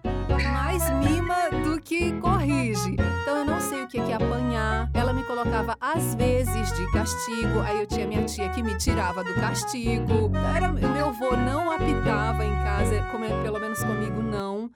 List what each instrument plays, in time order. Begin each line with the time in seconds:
0.04 upright bass F#1, nylon-string guitar B2 F#3 B3 C#4 F#4, bandoneon D#4
0.08 bandoneon D#5
0.29 upright bass C#2, nylon-string guitar B2 F#3 B3 C#4 F#4, bandoneon C#4 C#5
0.35 bandoneon B4
0.44 bandoneon C#4 C#5
0.80 bandoneon E4 E5
1.02 upright bass F#1, nylon-string guitar B2 F#3 B3 D#4 F#4, bandoneon F#4 F#5
1.51 upright bass F#1, nylon-string guitar B2 F#3 B3 D#4 F#4
2.00 upright bass E2, nylon-string guitar B2 E3 G#3 B3 E4
2.25 upright bass B1, nylon-string guitar B2 E3 G#3 B3 E4
2.50 bandoneon E4 E5
2.74 bandoneon G#4 G#5
2.98 upright bass F2, nylon-string guitar B2 F3 G#3 C#4 F4, bandoneon A#4 A#5
3.35 bandoneon G#4 G#5
3.42 upright bass F2, bandoneon A#5
3.47 nylon-string guitar B2 F3 G#3 C#4 F4, bandoneon G#4 G#5
3.73 bandoneon F#4 F#5
3.96 upright bass F#1, nylon-string guitar C#3 F#3 A#3 C#4 F#4, bandoneon E4 E5
4.19 upright bass C#2, nylon-string guitar C#3 F#3 A#3 C#4 F#4, bandoneon D#4 D#5
4.71 bandoneon F#4 F#5
4.94 upright bass F#1, nylon-string guitar C#3 F#3 A#3 C#4 F#4, bandoneon A#4 A#5
5.44 upright bass C#2, nylon-string guitar C#3 F#3 A#3 C#4 F#4
5.94 upright bass B1, nylon-string guitar B2 F#3 B3 D#4 F#4
6.19 upright bass F#1, nylon-string guitar B2 F#3 B3 D#4 F#4
6.46 bandoneon F#4 F#5
6.71 bandoneon A#4 A#5
6.87 bandoneon C#6
6.92 upright bass E2, nylon-string guitar B2 E3 G#3 B3 E4, bandoneon B4 B5
7.31 bandoneon A#4 A#5
7.41 upright bass B1, nylon-string guitar B2 E3 G#3 B3 E4
7.68 bandoneon G#4 G#5
7.90 upright bass D#2, nylon-string guitar D#3 A3 B3 F#4
8.14 upright bass D#2, nylon-string guitar D#3 A3 B3 F#4
8.39 bandoneon F#4 F#5
8.64 bandoneon A4 A5
8.87 upright bass E2, nylon-string guitar B2 E3 G#3 B3 E4, bandoneon B4 B5
9.25 bandoneon A#4 A#5
9.35 upright bass B1, nylon-string guitar B2 E3 G#3 B3 E4
9.61 bandoneon G#4 G#5
9.83 upright bass B1, nylon-string guitar B2 D#3 A#3 B3 F#4
10.08 upright bass F#1, nylon-string guitar B2 D#3 A#3 B3 F#4
10.34 bandoneon D#4 D#5
10.58 bandoneon F#4 F#5
10.82 upright bass C#2, nylon-string guitar C#3 F3 G#3 B3 F4, bandoneon G#4 G#5
11.14 bandoneon G#5
11.21 bandoneon F#4 F#5
11.30 upright bass G#1, nylon-string guitar C#3 F3 G#3 B3 F4
11.57 bandoneon F4 F5
11.70 bandoneon F#4 F#5
11.79 upright bass F#1, nylon-string guitar C#3 F#3 A#3 C#4 F#4
12.03 upright bass C#2, nylon-string guitar C#3 F#3 A#3 C#4 F#4
12.78 upright bass F#1, nylon-string guitar C#3 F#3 A#3 C#4 F#4
13.28 upright bass C#2, nylon-string guitar C#3 F#3 A#3 C#4 F#4, bandoneon C#5
13.55 bandoneon D5
13.78 upright bass B1, nylon-string guitar B2 D3 A3 B3
13.82 nylon-string guitar F#4
14.04 bandoneon C#5